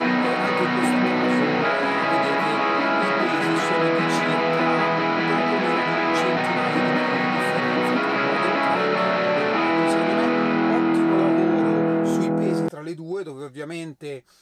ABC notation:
X:1
M:4/4
L:1/8
Q:1/4=151
K:E
V:1 name="Overdriven electric guitar" clef=bass
[B,,D,F,B,D] [B,,D,F,B,D] [B,,D,F,B,D] [B,,D,F,B,D] [B,,D,F,B,D] [B,,D,F,B,D] [B,,D,F,B,D] [B,,D,F,B,D] | [C,G,CE] [C,G,CE] [C,G,CE] [C,G,CE] [C,G,CE] [C,G,CE] [C,G,CE] [C,G,CE] | [E,G,B,E] [E,G,B,E] [E,G,B,E] [E,G,B,E] [E,G,B,E] [E,G,B,E] [E,G,B,E] [E,G,B,E] | [E,G,B,E] [E,G,B,E] [E,G,B,E] [E,G,B,E] [E,G,B,E] [E,G,B,E] [E,G,B,E] [E,G,B,E] |
[B,,D,F,B,D] [B,,D,F,B,D] [B,,D,F,B,D] [B,,D,F,B,D] [B,,D,F,B,D] [B,,D,F,B,D] [B,,D,F,B,D] [B,,D,F,B,D] | [C,G,CE] [C,G,CE] [C,G,CE] [C,G,CE] [=D,F,A,=D] [D,F,A,D] [D,F,A,D] [D,F,A,D] | [E,G,B,E]8- | [E,G,B,E]8 |]